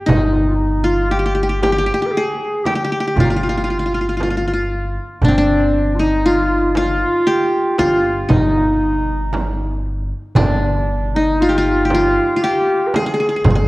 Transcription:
0.00 0.81 G4 medium
0.06 1.89 G1 medium
0.06 1.50 D#4 medium
0.06 0.17 D#4 medium
0.06 darbuka dum medium
0.06 frame drum medium
0.16 0.24 F4 medium
0.22 0.32 D#4 medium
0.31 0.39 F4 medium
0.37 0.50 D#4 medium
0.48 0.56 F4 medium
0.55 0.86 D#4 medium
0.84 2.18 F4 medium
0.84 1.09 F4 medium
1.10 1.58 G4 medium
1.10 1.19 G4 medium
1.19 1.25 G4 medium
1.26 1.34 G4 medium
1.35 1.42 G4 medium
1.43 1.49 G4 medium
1.49 1.62 G4 medium
1.61 2.08 G4 medium
1.61 1.72 G4 medium
1.61 darbuka tek medium
1.61 frame drum medium
1.72 1.78 G4 medium
1.78 1.86 G4 medium
1.86 1.94 G4 medium
1.94 2.02 G4 medium
2.02 2.23 G4 medium
2.06 2.13 B4 medium
2.11 2.65 G#4 medium
2.17 2.72 G#4 medium
2.64 3.18 G4 medium
2.64 2.75 G4 medium
2.64 darbuka tek medium
2.64 frame drum medium
2.75 2.84 G4 medium
2.84 2.91 G4 medium
2.92 3.00 G4 medium
3.00 3.07 G4 medium
3.07 4.33 G4 medium
3.16 4.96 G1 medium
3.16 3.25 F4 medium
3.16 3.30 F4 medium
3.16 frame drum medium
3.16 darbuka dum medium
3.24 3.34 D#4 medium
3.30 3.36 F4 medium
3.30 4.71 F4 medium
3.36 3.43 F4 medium
3.43 3.49 F4 soft
3.49 3.57 F4 medium
3.57 3.64 F4 soft
3.64 3.70 F4 medium
3.70 3.79 F4 soft
3.70 darbuka ka soft
3.79 3.85 F4 soft
3.86 3.94 F4 soft
3.94 4.00 F4 soft
4.01 4.08 F4 soft
4.09 4.16 F4 soft
4.17 4.22 F4 soft
4.17 darbuka tek medium
4.17 frame drum medium
4.23 4.30 F4 medium
4.30 4.37 F4 soft
4.37 4.47 F4 medium
4.48 4.53 F4 medium
4.54 5.88 F4 medium
5.21 7.02 G1 medium
5.21 5.35 D4 medium
5.21 5.37 D4 medium
5.21 frame drum medium
5.21 darbuka dum medium
5.28 6.88 C4 medium
5.35 5.97 D4 medium
5.35 6.05 D4 medium
5.95 6.02 F4 medium
5.99 7.44 D#4 medium
5.99 6.27 D#4 medium
6.26 6.76 F4 medium
6.26 6.77 F4 medium
6.51 darbuka ka soft
6.75 7.75 F4 medium
6.75 7.79 F4 medium
6.75 darbuka tek medium
6.75 frame drum medium
7.27 8.52 G4 medium
7.78 8.24 G1 medium
7.78 8.26 F4 medium
7.78 9.14 F4 medium
7.78 darbuka tek medium
7.78 frame drum medium
8.26 9.80 D#4 medium
8.26 8.33 F4 soft
8.30 10.11 G1 medium
8.30 9.85 D#4 medium
8.30 frame drum medium
8.30 darbuka dum medium
8.82 darbuka ka soft
9.33 darbuka tek medium
9.33 frame drum medium
10.35 12.17 G1 loud
10.35 11.22 D4 medium
10.35 11.16 D4 medium
10.35 darbuka dum medium
10.35 frame drum loud
11.14 11.41 D#4 medium
11.14 12.60 D#4 medium
11.40 11.53 F4 medium
11.40 11.57 F4 medium
11.49 11.85 G4 medium
11.54 11.88 F4 medium
11.58 11.94 F4 medium
11.65 darbuka ka soft
11.85 12.43 G4 medium
11.90 12.43 F4 medium
11.90 darbuka tek medium
11.90 frame drum medium
11.95 12.36 F4 medium
12.36 13.68 F4 medium
12.42 12.88 G4 medium
12.42 13.01 G4 medium
12.87 12.95 B4 medium
12.94 13.68 G#4 medium
12.94 13.06 G#4 medium
12.94 darbuka tek medium
12.94 frame drum medium
13.06 13.13 G#4 medium
13.13 13.19 G#4 medium
13.20 13.28 G#4 medium
13.29 13.36 G#4 medium
13.36 13.44 G#4 medium
13.44 13.68 G1 medium
13.44 13.50 G#4 medium
13.44 frame drum medium
13.44 darbuka dum medium
13.50 13.55 G#4 medium
13.55 13.68 G#4 medium

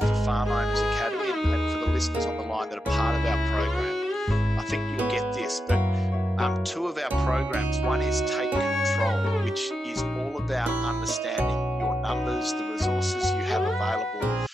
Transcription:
0.01 0.94 G#1 medium
0.01 2.10 G#3 medium
0.01 0.44 D#4 medium
0.01 0.44 G#4 medium
0.01 0.43 A#4 medium
0.01 0.43 B4 medium
0.44 0.72 D#4 soft
0.44 0.73 G#4 soft
0.44 1.20 G#4 loud
0.44 0.73 B4 soft
0.73 1.43 D#4 medium
0.73 1.45 G#4 medium
0.73 1.43 A#4 medium
0.73 1.46 B4 medium
1.19 2.59 D#4 loud
1.44 1.71 D#2 loud
1.44 1.86 D#4 medium
1.44 1.86 G#4 medium
1.44 1.85 A#4 medium
1.44 1.84 B4 medium
1.85 2.51 D#2 medium
1.85 2.14 D#4 soft
1.85 2.15 G#4 soft
1.85 2.14 B4 soft
2.15 2.88 A#3 medium
2.15 2.57 D#4 medium
2.15 2.58 G#4 medium
2.15 2.57 A#4 medium
2.59 2.86 D#4 soft
2.59 2.85 G#4 soft
2.85 3.78 C#2 medium
2.85 5.05 C#4 medium
2.85 3.28 E4 medium
2.85 3.28 G#4 medium
2.85 3.28 B4 medium
2.85 3.28 C#5 medium
2.90 3.62 E4 loud
3.29 3.57 E4 soft
3.29 3.56 G#4 soft
3.29 3.57 C#5 soft
3.57 4.28 E4 medium
3.57 4.04 F#4 medium
3.57 4.28 G#4 medium
3.57 4.27 B4 medium
3.57 4.30 C#5 medium
4.02 4.32 G#4 loud
4.27 4.55 G#1 loud
4.27 4.70 E4 medium
4.27 5.42 E4 medium
4.27 4.70 G#4 medium
4.27 4.70 B4 medium
4.27 4.69 C#5 medium
4.69 5.34 G#1 medium
4.69 4.98 E4 soft
4.69 4.98 G#4 soft
4.69 4.99 C#5 soft
4.98 5.69 B3 medium
4.98 5.41 E4 medium
4.98 5.41 G#4 medium
4.98 5.41 B4 medium
4.98 5.40 C#5 medium
5.41 5.70 E4 soft
5.41 5.71 G#4 soft
5.41 5.70 C#5 medium
5.69 6.62 F#2 medium
5.69 7.16 A#3 medium
5.69 6.12 E4 medium
5.69 6.12 F#4 medium
5.69 6.11 A#4 medium
5.69 6.11 C#5 medium
6.12 6.39 E4 soft
6.12 6.38 F#4 soft
6.12 6.39 C#5 medium
6.40 7.11 E4 medium
6.40 7.11 F#4 medium
6.40 7.11 A#4 medium
6.40 7.13 C#5 medium
7.10 7.39 C#2 medium
7.10 7.53 C#4 loud
7.10 7.54 E4 medium
7.10 7.53 F#4 medium
7.10 7.53 A#4 medium
7.10 7.52 C#5 medium
7.53 8.18 C#2 medium
7.53 8.52 D#4 medium
7.53 7.82 F#4 soft
7.53 7.82 C#5 medium
7.83 8.25 F#4 medium
7.83 8.59 F#4 medium
7.83 8.25 A#4 medium
7.83 8.23 C#5 medium
8.24 8.54 F#4 soft
8.24 8.53 C#5 soft
8.52 9.46 G2 loud
8.52 10.72 C#4 medium
8.52 8.96 D#4 medium
8.52 8.96 G4 medium
8.52 8.95 A#4 medium
8.52 8.94 C#5 medium
8.58 9.02 C#5 loud
8.96 9.23 D#4 soft
8.96 9.23 A#4 soft
8.96 9.24 C#5 soft
9.00 9.28 A#4 medium
9.23 9.96 D#4 medium
9.23 9.95 G4 medium
9.23 9.72 G4 medium
9.23 9.95 A#4 medium
9.23 9.96 C#5 medium
9.70 10.39 D#4 medium
9.96 10.23 A#1 medium
9.96 10.38 D#4 medium
9.96 10.38 G4 medium
9.96 10.37 A#4 medium
9.96 10.36 C#5 medium
10.37 11.03 A#1 medium
10.37 10.67 D#4 soft
10.37 10.67 A#4 soft
10.37 10.66 C#5 medium
10.66 11.10 E4 medium
10.66 11.07 G4 medium
10.66 11.08 A#4 medium
10.66 11.07 C#5 medium
11.08 11.35 D#4 medium
11.08 11.37 D#4 soft
11.08 11.38 A#4 soft
11.08 11.37 C#5 medium
11.37 12.30 B1 medium
11.37 14.30 C#4 medium
11.37 11.80 F#4 medium
11.37 11.80 B4 medium
11.37 11.79 D#5 medium
11.37 11.79 F#5 medium
11.80 12.08 F#4 soft
11.80 12.08 B4 soft
11.80 12.09 F#5 medium
12.08 12.85 D#4 medium
12.08 12.79 F#4 medium
12.08 12.79 B4 medium
12.08 12.78 D#5 medium
12.08 12.80 F#5 medium
12.79 13.07 F#2 medium
12.79 13.22 F#4 medium
12.79 13.57 F#4 medium
12.79 13.22 B4 medium
12.79 13.22 D#5 medium
12.79 13.20 F#5 medium
13.21 13.88 F#2 medium
13.21 13.49 F#4 soft
13.21 13.49 B4 soft
13.21 13.49 F#5 medium
13.50 13.93 F#4 medium
13.50 13.92 B4 medium
13.50 13.92 D#5 medium
13.50 13.91 F#5 medium
13.56 14.10 B4 medium
13.92 14.20 F#4 soft
13.92 14.21 B4 soft
13.92 14.21 F#5 soft
14.20 14.47 A#1 medium
14.20 14.47 C4 medium
14.20 14.47 F4 medium
14.20 14.47 G#4 medium
14.20 14.47 A#4 medium
14.20 14.47 D5 medium
14.27 14.47 G#4 medium

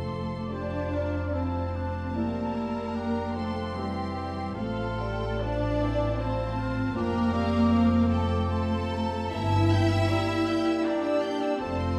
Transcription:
0.00 4.53 F1 soft
0.00 0.90 F2 soft
0.00 0.48 F3 soft
0.00 0.47 A3 soft
0.00 0.48 A3 soft
0.00 0.47 A4 medium
0.00 0.47 C6 soft
0.07 0.52 D6 soft
0.50 1.32 F3 soft
0.50 1.33 D4 soft
0.50 1.34 D4 medium
0.50 0.95 G4 soft
0.50 1.33 D5 medium
0.50 1.32 A5 soft
0.50 0.93 C6 soft
0.93 1.35 F4 soft
0.93 1.34 A#5 soft
1.33 2.14 F3 soft
1.33 2.15 C4 soft
1.33 2.16 C4 soft
1.33 1.77 E4 soft
1.33 2.16 C5 soft
1.33 2.92 A5 soft
1.33 1.73 A5 soft
1.74 2.15 D4 soft
1.74 2.92 A5 soft
2.14 2.94 G3 soft
2.14 3.33 A#3 soft
2.14 3.33 A#3 medium
2.14 2.44 C4 soft
2.14 2.57 C4 soft
2.14 2.44 E4 soft
2.14 3.33 A#4 medium
2.56 2.97 E4 soft
2.95 3.38 G3 soft
2.95 3.77 D4 soft
2.95 4.57 G5 soft
2.95 3.35 A#5 soft
3.35 3.76 F3 soft
3.35 3.76 A3 soft
3.35 3.76 A3 medium
3.35 3.77 A4 medium
3.35 4.54 C6 soft
3.76 4.16 E3 soft
3.76 4.55 G3 medium
3.76 4.57 G3 soft
3.76 4.54 C4 soft
3.76 4.57 G4 medium
4.17 4.60 E3 soft
4.55 6.92 A1 medium
4.55 5.00 F3 soft
4.55 5.42 A3 medium
4.55 5.40 A3 medium
4.55 4.88 C4 soft
4.55 5.42 F4 medium
4.55 4.88 F4 soft
4.55 5.40 A4 medium
4.55 4.98 F5 soft
4.55 5.40 C6 soft
4.99 5.44 G3 soft
4.99 5.42 G5 soft
5.40 5.84 F3 medium
5.40 5.83 D4 medium
5.40 6.18 D4 medium
5.40 6.20 D4 medium
5.40 6.20 D5 medium
5.40 6.63 A5 soft
5.40 6.18 A5 soft
5.82 6.22 E3 medium
5.82 6.22 C4 soft
6.19 6.70 F3 soft
6.19 6.96 C4 medium
6.19 6.60 E4 medium
6.19 6.96 C5 medium
6.19 6.95 A5 soft
6.59 6.95 F4 medium
6.95 9.33 F1 medium
6.95 7.34 F3 medium
6.95 8.10 A#3 medium
6.95 8.11 A#3 medium
6.95 7.23 C4 medium
6.95 7.35 D4 medium
6.95 7.23 F4 medium
6.95 8.09 A#4 medium
6.95 7.34 G5 medium
6.95 8.46 D6 medium
7.33 7.74 G3 medium
7.33 9.83 C4 medium
7.33 7.71 F5 medium
7.72 9.32 F3 medium
7.72 8.10 F5 medium
8.09 8.48 A3 medium
8.09 8.48 A4 medium
8.09 8.50 G5 medium
8.49 9.31 A3 medium
8.49 9.31 A4 medium
8.49 9.33 A5 medium
8.49 8.90 C6 medium
8.90 9.32 A#5 medium
9.31 9.98 G1 medium
9.31 10.11 E3 medium
9.31 11.57 A#3 medium
9.31 11.57 E4 medium
9.31 10.86 E4 medium
9.31 10.83 E4 medium
9.31 10.86 E5 loud
9.31 9.70 A5 medium
9.31 9.51 A#5 medium
9.52 9.72 E6 medium
9.70 10.07 G5 medium
9.70 9.91 G6 medium
9.91 10.10 E6 soft
10.08 10.47 G3 medium
10.08 10.86 E4 medium
10.08 11.58 G5 medium
10.08 10.29 A#5 soft
10.29 10.48 E6 medium
10.47 11.59 G3 medium
10.47 10.67 G6 medium
10.67 10.86 E6 soft
10.85 11.61 D4 medium
10.85 11.62 G4 medium
10.85 11.60 D5 medium
10.85 11.05 A#5 medium
11.05 11.24 E6 medium
11.23 11.42 G6 medium
11.41 11.61 E6 soft
11.59 11.98 F1 medium
11.59 11.98 F3 medium
11.59 11.98 A3 medium
11.59 11.98 C4 medium
11.59 11.98 F4 medium
11.59 11.98 A4 medium
11.59 11.98 C5 medium
11.59 11.98 A5 medium
11.59 11.78 A5 medium
11.79 11.98 C6 soft

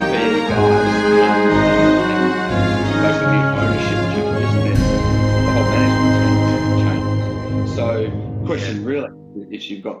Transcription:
0.00 0.17 G3 loud
0.00 0.51 A#3 medium
0.00 0.45 D#4 medium
0.00 0.17 G4 loud
0.00 0.45 C#5 loud
0.00 0.17 G5 loud
0.00 0.24 G6 medium
0.17 0.30 G3 medium
0.17 0.49 A#3 loud
0.17 0.29 A#3 medium
0.17 0.49 A#4 loud
0.17 0.50 A#4 loud
0.17 0.50 A#5 loud
0.49 0.77 G#1 medium
0.49 0.96 G#2 loud
0.49 1.47 G#3 loud
0.49 2.49 G#3 loud
0.49 2.34 D#4 medium
0.49 1.47 G#4 loud
0.49 1.48 G#4 loud
0.49 2.47 C5 loud
0.49 1.49 G#5 loud
0.49 2.46 F#6 medium
0.83 0.96 F#3 medium
0.83 0.96 C4 medium
1.19 1.30 F#3 medium
1.19 1.30 C4 medium
1.49 1.77 G#1 loud
1.49 2.00 D#3 loud
1.49 2.00 D#4 loud
1.49 1.99 D#5 loud
1.82 1.95 F#3 medium
1.82 1.95 C4 medium
1.99 2.49 F#3 loud
1.99 2.35 F#4 medium
1.99 2.50 F#4 loud
1.99 2.50 F#5 loud
2.16 2.29 F#3 medium
2.16 2.29 C4 medium
2.49 2.78 G#1 loud
2.49 2.56 G#2 soft
2.49 2.84 F3 loud
2.49 4.51 G#3 medium
2.49 4.52 C#4 loud
2.49 2.83 F4 loud
2.49 2.84 F4 loud
2.49 4.52 C#5 loud
2.49 2.84 F5 loud
2.49 4.56 F6 medium
2.64 2.71 G#2 soft
2.72 2.78 G#2 soft
2.83 3.20 D#3 loud
2.83 2.98 F3 medium
2.83 2.98 C#4 medium
2.83 3.20 D#4 loud
2.83 3.21 D#4 loud
2.83 3.20 D#4 loud
2.83 3.21 D#5 loud
2.88 2.95 G#2 medium
2.96 3.03 G#2 medium
3.04 3.12 G#2 medium
3.13 3.20 G#2 medium
3.20 3.28 G#2 medium
3.20 3.56 C#3 medium
3.20 3.34 F3 medium
3.20 3.56 C#4 loud
3.20 3.56 C#4 medium
3.20 3.35 C#4 medium
3.20 3.57 C#5 loud
3.30 3.36 G#2 medium
3.38 3.44 G#2 medium
3.45 3.52 G#2 medium
3.53 3.59 G#2 medium
3.53 4.14 F4 loud
3.53 4.13 F4 loud
3.57 3.88 G#1 medium
3.57 3.67 G#2 medium
3.57 4.13 F3 medium
3.57 4.14 F5 loud
3.69 3.76 G#2 medium
3.77 3.85 G#2 medium
3.86 3.93 G#2 medium
3.94 4.02 G#2 medium
3.94 4.09 F3 medium
3.94 4.09 C#4 medium
4.04 4.11 G#2 loud
4.12 4.20 G#2 medium
4.12 4.22 G#3 medium
4.12 4.34 G#4 medium
4.12 4.35 G#4 medium
4.12 4.35 G#4 loud
4.12 4.35 G#5 medium
4.21 4.29 G#2 loud
4.30 4.38 G#2 loud
4.30 4.75 C#5 medium
4.35 4.50 F3 medium
4.35 4.74 C#4 medium
4.35 4.50 C#4 medium
4.35 4.74 C#5 medium
4.35 4.75 C#5 medium
4.35 4.75 C#6 loud
4.39 4.47 G#2 loud
4.49 4.57 G#2 loud
4.59 4.67 G#2 loud
4.74 7.90 G#1 medium
4.74 4.82 G#2 medium
4.74 7.90 D#3 medium
4.74 7.90 G#3 medium
4.74 7.89 C4 medium
4.74 7.89 C4 loud
4.74 7.90 C4 medium
4.74 7.90 D#4 medium
4.74 7.90 C5 loud
4.74 7.90 C5 medium
4.74 7.90 C6 loud
4.74 7.90 C6 medium
4.74 concert bass drum medium
4.74 crash medium
4.83 4.90 G#2 medium
4.90 4.97 G#2 loud
4.97 5.04 G#2 medium
5.04 5.11 G#2 loud
5.11 5.17 G#2 medium
5.17 5.24 G#2 medium
5.25 5.32 G#2 medium
5.32 5.39 G#2 medium
5.39 5.46 G#2 medium
5.46 5.53 G#2 medium
5.53 5.60 G#2 medium
5.60 5.67 G#2 medium
5.68 5.74 G#2 medium
5.74 5.81 G#2 loud
5.82 5.89 G#2 medium
5.89 5.95 G#2 medium
5.95 6.02 G#2 medium
6.03 6.10 G#2 loud
6.10 6.17 G#2 medium
6.17 6.24 G#2 medium
6.24 6.31 G#2 medium
6.31 6.37 G#2 loud
6.37 6.44 G#2 medium
6.44 6.51 G#2 medium
6.51 6.58 G#2 medium
6.58 6.64 G#2 medium
6.64 6.71 G#2 medium
6.71 6.78 G#2 medium
6.78 6.85 G#2 medium
6.85 6.92 G#2 medium
6.93 6.99 G#2 medium
6.99 7.06 G#2 medium
7.06 7.13 G#2 medium
7.14 7.21 G#2 medium
7.21 7.28 G#2 medium
7.28 7.35 G#2 medium
7.35 7.42 G#2 medium
7.42 7.49 G#2 medium
7.49 7.56 G#2 medium
7.56 7.63 G#2 medium
7.63 7.70 G#2 medium
7.70 7.77 G#2 loud
7.77 7.83 G#2 medium
7.84 7.91 G#2 medium
7.91 7.98 G#2 medium
7.98 8.05 G#2 loud
8.05 8.12 G#2 medium
8.12 8.19 G#2 loud
8.19 8.26 G#2 medium
8.26 8.33 G#2 medium
8.33 8.40 G#2 medium
8.40 8.47 G#2 medium
8.47 8.54 G#2 medium
8.54 8.61 G#2 medium

